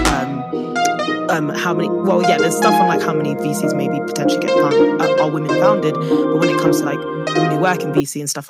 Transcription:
Already playing: fm bass G#1, ambient pad E3 B3 B4 D#5 F#5 D#6, synth stab D#4 E4 F#4 B4
0.06 clap, closed hi-hat, cabasa
0.14 ambient pad F3 G#3 F4 A#4 C5 D#5 A#5
0.53 synth stab D#4 F4 G4 G#4 A#4
0.57 ambient pad G#3 A#4
0.76 digital synth lead F5, ambient pad F5
0.84 synth stab D#4 F4 G4 G#4 A#4
0.99 digital synth lead D#5
1.07 synth stab D#4 F4 G4 G#4 A#4
1.77 synth stab D#4 F4 G4 G#4 D#5
2.00 ambient pad F6
2.24 digital synth lead F5
2.38 synth stab D#4 F4 G4 G#4 A#4, digital synth lead F5
2.62 digital synth lead G#5
2.70 synth stab D#4 F4 G4 G#4 A#4
2.93 synth stab D#4 F4 G4 G#4 A#4
3.63 synth stab D#4 F4 A#4 D5 D#5
3.86 ambient pad D#3 C4 G4 A#4 D6
4.24 synth stab D4 D#4 F4 A#4 C5
4.34 ambient pad D6
4.48 digital synth lead C5
4.56 synth stab D4 D#4 F4 A#4 C5
4.71 digital synth lead A#4, ambient pad C6
4.79 synth stab D4 D#4 F4 A#4 C5
5.02 digital synth lead C5
5.18 digital synth lead C5, ambient pad C5
5.49 synth stab D#4 F4 A#4 D5 D#5, digital synth lead C5
5.64 digital synth lead C5
6.10 synth stab D4 D#4 F4 A#4 C5
6.42 synth stab D4 D#4 F4 A#4 C5, digital synth lead C5
6.65 synth stab D4 D#4 F4 A#4 C5
7.27 digital synth lead D#5
7.35 ambient pad D#3 F#3 C#4 G#4, synth stab D#4 F4 F#4 G#4 F5, digital synth lead D#5
7.51 ambient pad F#3
7.97 synth stab D#4 F4 F#4 G#4 C#5

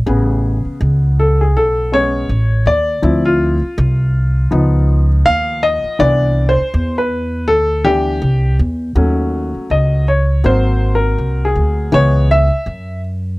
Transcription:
0.06 upright bass A1, grand piano C#3 B3 G#4
0.65 muted upright bass stroke
0.81 upright bass C#2
1.20 grand piano A4
1.41 grand piano G#4
1.55 upright bass B1, grand piano A4
1.92 grand piano G#3 B3 C#4 C#5
2.29 upright bass A1
2.66 upright bass D#2, grand piano D5
3.02 upright bass D2, grand piano F3 C4 E4
3.25 grand piano F4
3.62 muted upright bass stroke
3.78 upright bass C2
4.51 upright bass C#2, grand piano F3 B3 D#4
5.26 upright bass D#2, grand piano F5
5.63 grand piano D#5
5.84 muted upright bass stroke
5.99 upright bass C2, grand piano E3 B3 D4 D5
6.49 grand piano C5
6.58 muted upright bass stroke
6.74 upright bass E2
6.98 grand piano B4
7.48 upright bass D2, grand piano A4
7.84 grand piano E3 B3 D4 G4
8.22 upright bass C2
8.59 upright bass E2
8.95 upright bass D#2, grand piano F#3 A3 C#4
9.55 muted upright bass stroke
9.70 upright bass C#2, grand piano D#5
10.08 grand piano C#5
10.44 upright bass G#1, grand piano F#3 A#3 C4 C5
10.95 grand piano A#4
11.18 upright bass C2
11.45 grand piano G#4
11.55 upright bass D2
11.92 upright bass C#2, grand piano E3 G#3 B3 C#5
12.31 grand piano E5
12.50 muted upright bass stroke
12.66 upright bass F#2

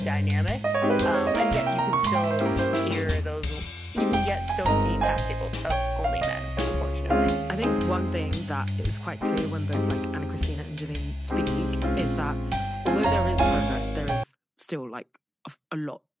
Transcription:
Already playing: upright bass G2, grand piano C5
0.30 ride
0.48 upright bass G#2, ride
0.64 grand piano D#5
0.74 grand piano C#5
0.82 grand piano G#3 C4 D#4 G4
0.90 grand piano B4
0.99 upright bass F2, grand piano C5, hi-hat pedal, ride
1.14 grand piano C#5
1.27 grand piano D#5
1.34 grand piano A#3 E4 A#4 C#5, muted upright bass stroke, ride
1.40 grand piano F5
1.51 upright bass C3, grand piano E5, ride
1.66 grand piano G5
1.78 grand piano A#5
1.93 grand piano C#6
2.03 upright bass G#2, grand piano C6, hi-hat pedal, ride
2.15 grand piano G5
2.23 grand piano E5
2.31 grand piano C5
2.39 grand piano A#3 C#4 E4 G4, ride
2.45 grand piano A#4
2.56 upright bass G2, grand piano C5, snare
2.73 grand piano E4, snare
2.91 snare
3.08 upright bass E2, snare, hi-hat pedal
3.43 kick, crash
3.60 upright bass F2
3.95 grand piano G#3 C4 D#4 G4, muted upright bass stroke
4.12 upright bass F1, grand piano G5, hi-hat pedal, ride
4.48 grand piano G#5, ride
4.65 upright bass G1, grand piano G#3 C4 D#4 A#4 A#5, ride
4.69 grand piano D#5
5.01 grand piano C5 D#5 G#5
5.16 upright bass A1, hi-hat pedal, ride
5.53 snare, ride
5.69 upright bass A#1, grand piano C#5 G5, ride
6.04 grand piano F5
6.21 upright bass C2, grand piano D#5, hi-hat pedal, ride
6.57 grand piano F4 G#4 C#5, snare, ride
6.74 upright bass C#2
7.09 grand piano G#3 C4 C#4 F4 G#4 C#5 F5
7.26 upright bass D#2, hi-hat pedal, ride
7.62 grand piano G#3 C4 D#4 G#4, ride
7.78 upright bass F2, ride
8.31 upright bass G2, hi-hat pedal, ride
8.67 ride
8.84 upright bass G#2, ride
9.20 grand piano G#3 C4 D#4 G4, muted upright bass stroke
9.37 upright bass G2, hi-hat pedal, ride
9.73 grand piano G#3 C4 D#4 G4, ride
9.89 upright bass F2, ride
10.41 upright bass D#2, hi-hat pedal, ride
10.77 ride
10.94 upright bass C#2, ride
11.30 grand piano G#3 C4 D#4 G4
11.47 upright bass C2, hi-hat pedal, ride
11.82 grand piano G#3 C4 C#4 F4, ride
11.99 upright bass A#1, ride
12.51 upright bass G1, grand piano G5, hi-hat pedal, ride
12.85 grand piano G#3 C4 C#4 F4 G#5, ride
13.03 upright bass F1, grand piano C#5 F5 A#5, ride
13.38 grand piano G#3 C4 C#4 F4 C#5 F5 G#5, kick, crash
13.55 upright bass G#1, hi-hat pedal
14.08 upright bass A#1, grand piano C#5 G5, ride

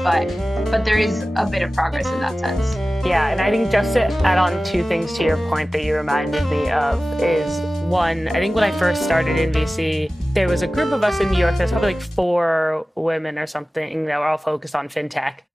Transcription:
Already playing: upright bass F2, tenor saxophone C4
0.11 tenor saxophone F3, grand piano A3 D4 G4 C5, closed hi-hat
0.28 upright bass F#2, snare
0.38 upright bass C2, tenor saxophone G3, open hi-hat
0.55 grand piano A3 D4 G4 D#5
0.65 tenor saxophone A3, closed hi-hat
0.93 upright bass F2, tenor saxophone A3, grand piano A#3 D#4 A4 D5, open hi-hat
1.20 closed hi-hat
1.37 open hi-hat
1.47 upright bass C2, open hi-hat
1.73 closed hi-hat
1.92 tenor saxophone D4
2.00 upright bass F2, open hi-hat
2.05 tenor saxophone C4
2.28 tenor saxophone F3, closed hi-hat
2.44 grand piano C4 F4 A#4 D#5, open hi-hat
2.56 upright bass C2, tenor saxophone A3, open hi-hat
2.72 tenor saxophone G3, kick, ride
3.01 tenor saxophone C4, open hi-hat
3.11 upright bass A1, tenor saxophone A3, open hi-hat
3.30 tenor saxophone G3
3.38 grand piano C4 F4 A#4 D#5, closed hi-hat
3.54 muted upright bass stroke, open hi-hat
3.65 upright bass C2, open hi-hat
3.81 grand piano A#3 D#4 A4 D5
4.09 tenor saxophone D#4, snare
4.19 upright bass F2, grand piano A3 D4 G4 C5, kick, ride
4.23 tenor saxophone D4
4.47 tenor saxophone G3, closed hi-hat
4.64 open hi-hat
4.74 upright bass D2, open hi-hat
4.78 tenor saxophone A3
5.02 closed hi-hat
5.06 tenor saxophone A#3
5.18 grand piano A3 D4 G4 C5
5.28 upright bass F2, open hi-hat
5.35 tenor saxophone A#3
5.56 closed hi-hat
5.72 open hi-hat
5.82 upright bass D2, open hi-hat
6.09 grand piano A3 D4 G4 C5, closed hi-hat
6.27 open hi-hat
6.33 tenor saxophone D4
6.37 upright bass F2, open hi-hat
6.44 tenor saxophone C4
6.65 upright bass D#2, closed hi-hat
6.71 tenor saxophone A#3
6.81 open hi-hat
6.91 upright bass D2, open hi-hat
6.98 tenor saxophone D4
7.19 grand piano A3 D4 G4 C5, closed hi-hat
7.36 open hi-hat
7.47 upright bass F2, open hi-hat
7.75 closed hi-hat
7.91 open hi-hat
8.01 upright bass D2, open hi-hat
8.29 grand piano C4 F4 A#4 D#5, closed hi-hat
8.45 muted upright bass stroke, open hi-hat
8.55 upright bass F2, tenor saxophone D#4, open hi-hat
8.73 snare
8.83 tenor saxophone D4, closed hi-hat
9.00 grand piano G3 C4 F4 A#4, muted upright bass stroke
9.10 upright bass C2, tenor saxophone C4, open hi-hat
9.27 grand piano G3 C4 F4 A#4
9.37 tenor saxophone F3, closed hi-hat
9.54 tenor saxophone A3, kick, ride
9.65 upright bass F2
9.92 closed hi-hat
10.09 upright bass D#2, open hi-hat
10.20 upright bass C2, open hi-hat
10.46 grand piano A3 D4 G4 C5, closed hi-hat
10.64 muted upright bass stroke
10.74 upright bass A1, tenor saxophone A4, open hi-hat
11.02 closed hi-hat
11.07 tenor saxophone G4
11.12 upright bass D#2
11.18 upright bass C2, open hi-hat
11.29 upright bass C2, open hi-hat
11.34 tenor saxophone F4
11.56 closed hi-hat
11.62 tenor saxophone A3
11.71 grand piano G3 C4 F4 A#4
11.77 tenor saxophone C4
11.83 upright bass A1, open hi-hat
12.11 closed hi-hat

